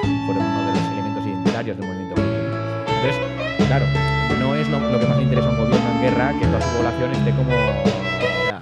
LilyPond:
<<
  \new Staff \with { instrumentName = "Fiddle" } { \time 3/4 \key a \major \tempo 4 = 84 a''2 r4 | r4 a'16 b'16 cis''16 e''4~ e''16~ | e''8. d''8 cis''16 d''8 a'4 | r4. b'16 cis''8 e''16 e''8 | }
  \new Staff \with { instrumentName = "Upright piano" } { \time 3/4 \key a \major r2. | <e' a' cis''>2. | <fis' a' d''>4. <fis' a' cis'''>4. | <e' gis' b'>2. | }
  \new Staff \with { instrumentName = "Steel-string acoustic guitar" } { \clef bass \time 3/4 \key a \major << { cis'8 e'2 a'8 | cis'8 e'2 a'8 | a2. | cis'16 e'16 e'2 b'8 | } \\ { a,4 e4 a,4 | a,4 e4 a,4 | d4 fis4 cis8 d8 | e4 gis4 b,4 | } >> }
  \new Staff \with { instrumentName = "Upright bass" } { \clef bass \time 3/4 \key a \major a,,2. | a,,4 b,,4 cis,4 | d,4 cis,4 d,4 | e,4 cis,4 b,,4 | }
  \new DrumStaff \with { instrumentName = "Drums" } \drummode { \time 3/4 <hh bd>4 <hh sn>4 <hh sn>4 | <bd cymr>4 cymr4 <cymr sn>8 cymr8 | <bd cymr>4 cymr4 <cymr sn>8 cymr8 | <bd cymr>4 cymr4 <cymr sn>8 cymr8 | }
>>